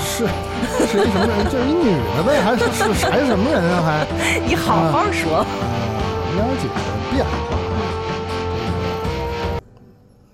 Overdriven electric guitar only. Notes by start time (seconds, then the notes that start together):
Already playing: A#2 D3 F3 A#3 D4
0.26 D3 F3 A#3 D4
0.64 A#2 D3 F3 A#3 D4
0.83 F3 A#3 D4
1.02 D3 F3 A#3 D4
1.21 F3 A#3 D4
1.59 F3 A#3 D4
1.79 D3 F3 A#3 D4
1.98 F3 A#3 D4
2.16 A#2 D3 F3 A#3 D4
2.56 D3 F3 A#3 D4
2.74 F3 A#3 D4
2.92 G2 D3 G3 B3 D4
3.32 D3 G3 B3 D4
3.69 G2 D3 G3 B3 D4
3.88 G3 B3 D4
4.08 D3 G3 B3 D4
4.28 G3 B3 D4
4.66 G3 B3 D4
4.85 D3 G3 B3 D4
5.04 G3 B3 D4
5.22 G2 D3 G3 B3 D4
5.59 D3 G3 B3 D4
5.78 G3 B3 D4
5.99 F2 C3 F3 A3 C4
6.37 C3 F3 A3 C4
6.74 F2 C3 F3 A3 C4
6.93 F3 A3 C4
7.12 C3 F3 A3 C4
7.31 A3 C4
7.35 F3
7.69 A3 C4
7.73 F3
7.88 C3 F3 A3 C4
8.08 F3 A3 C4
8.26 F2 C3 F3 A3
8.30 C4
8.66 C3 F3 A3 C4
8.84 F3 A3 C4
9.04 C3 G3 C4 E4
9.41 C3 G3 C4 E4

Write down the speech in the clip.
是是一什么人？就是一女的呗， 还是是还是什么人啊？还你好好说。啊，喵姐的变化嗯哈，这个